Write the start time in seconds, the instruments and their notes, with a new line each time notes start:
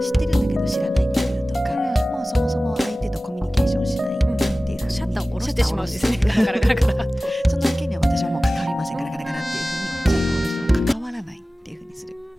Already playing: tine electric piano F#3 B3 C#4 G#4 A#4 B4 C#5
0.15 fingered electric bass F#1, kick
0.33 fingered electric bass G#1, tine electric piano F#3 G#3 B3 C#4, kick, closed hi-hat
0.56 tine electric piano D#5
0.72 tine electric piano C#5, closed hi-hat
0.97 fingered electric bass B1, kick
1.14 snare, closed hi-hat
1.54 tine electric piano F5, closed hi-hat
1.78 tine electric piano F#5
1.96 tine electric piano D#5, kick, closed hi-hat
2.35 fingered electric bass D#2, tine electric piano B4, kick, closed hi-hat
2.76 muted fingered electric bass stroke, snare, closed hi-hat
3.01 fingered electric bass G#1
3.16 closed hi-hat
3.41 fingered electric bass F#1
3.57 fingered electric bass G#1, tine electric piano F#3 A#3 B3 C#4 C#5, kick, closed hi-hat
3.96 tine electric piano D#5, closed hi-hat
4.21 fingered electric bass C#2, kick
4.39 snare, closed hi-hat
4.79 fingered electric bass A#1, closed hi-hat
5.20 closed hi-hat
5.59 fingered electric bass B1, kick, closed hi-hat
6.01 fingered electric bass A#1, snare, closed hi-hat
6.22 kick
6.40 tine electric piano B4, closed hi-hat
6.63 fingered electric bass A#1, tine electric piano A#4, kick, closed hi-hat
6.82 fingered electric bass C2, tine electric piano C5, kick, closed hi-hat
7.20 tine electric piano C#5, closed hi-hat
7.45 fingered electric bass E2, kick
7.62 snare, closed hi-hat
8.02 tine electric piano E3 A#3 C#4 F5, kick, closed hi-hat
8.43 tine electric piano G5, kick, crash
8.67 tine electric piano A#5
9.26 muted trumpet C5
10.05 fingered electric bass F1, tine electric piano F3 A#3 D#4 G4, muted trumpet A#4, kick, crash
10.45 closed hi-hat
10.68 fingered electric bass A#1, tine electric piano F3 A#3 D#4 F4, kick
10.87 snare, closed hi-hat